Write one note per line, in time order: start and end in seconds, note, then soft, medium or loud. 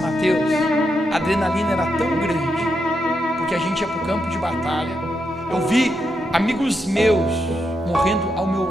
0.00 1.17 B1 soft
0.00 1.23 F#2 soft
0.00 1.24 D#3 soft
0.00 0.55 A3 soft
0.00 1.20 D#4 medium
0.28 1.02 B3 soft
0.73 1.20 A3 soft
1.21 3.97 E2 soft
1.21 6.43 E4 medium
1.67 2.40 B2 soft
2.13 2.87 E3 soft
2.59 3.34 G#3 soft
3.06 3.82 B3 soft
3.54 4.31 G#3 soft
4.01 6.93 E2 soft
4.51 5.33 B2 soft
5.02 5.81 E3 soft
5.50 6.28 G#3 soft
5.50 6.93 F#4 medium
5.50 6.93 B4 medium
5.50 6.96 F#5 medium
6.00 6.78 B3 soft
6.49 6.98 G#3 soft
6.96 7.47 E2 medium
6.96 7.92 E4 medium
6.96 7.92 B4 medium
6.96 7.95 E5 medium
7.48 8.70 E3 soft
7.48 8.70 G#3 soft
7.48 8.70 B3 medium
7.95 8.70 C#5 medium
7.95 8.70 G#5 medium
7.95 8.70 C#6 loud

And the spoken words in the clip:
Mateus, a adrenalina era tão grande, porque a gente ia para o campo de batalha. Eu vi amigos meus morrendo ao meu